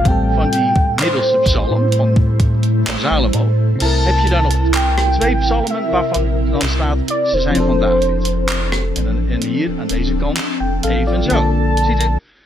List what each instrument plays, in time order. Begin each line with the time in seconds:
0.01 fm electric piano A2 G3, ambient pad E4 G4 C5
0.05 sub bass A1, ambient pad A3, fm electric piano C4, soft synth lead G5, kick, closed hi-hat
0.10 fm electric piano A4
0.53 closed hi-hat
0.76 kick
0.99 soft synth lead C5, clap, closed hi-hat
1.46 sub bass A1, kick, closed hi-hat
1.70 sub bass A2
1.92 ambient pad A4, closed hi-hat
2.16 kick
2.40 kick, closed hi-hat
2.63 closed hi-hat
2.87 sub bass A1, clap, closed hi-hat
3.11 sub bass A1
3.33 sub bass A2, closed hi-hat
3.76 fm electric piano C3 C4
3.80 sub bass C2, ambient pad C3 C4 E4 A#4, fm electric piano E4, soft synth lead A5, closed hi-hat, crash
3.85 fm electric piano A#4
4.27 closed hi-hat
4.51 closed hi-hat
4.74 soft synth lead G5, clap, closed hi-hat
4.98 cross-stick
5.21 sub bass A1, closed hi-hat
5.67 soft synth lead E5, closed hi-hat
5.92 sub bass A#1
6.14 sub bass A#1, closed hi-hat
6.62 sub bass C2, clap, closed hi-hat
7.08 soft synth lead D5, closed hi-hat
7.32 sub bass E1, soft synth lead C5
7.51 fm electric piano F3 C4
7.55 sub bass F1, ambient pad F3 C4 D4 A4, fm electric piano D4, closed hi-hat
7.60 fm electric piano A4
8.02 closed hi-hat
8.25 closed hi-hat
8.48 clap, closed hi-hat
8.72 cross-stick
8.96 sub bass A1, closed hi-hat
9.42 closed hi-hat
9.67 sub bass D1
9.89 sub bass D1, closed hi-hat
10.37 clap, closed hi-hat
10.60 sub bass F1, fm electric piano G5
10.83 sub bass A1, fm electric piano A4 F5, closed hi-hat
11.07 fm electric piano F4 D5
11.26 fm electric piano D3 A#3
11.30 sub bass A#1, ambient pad A#3 F4 D5, fm electric piano C#4, soft synth lead A5, closed hi-hat
11.35 fm electric piano D4 A4
11.77 closed hi-hat
12.01 closed hi-hat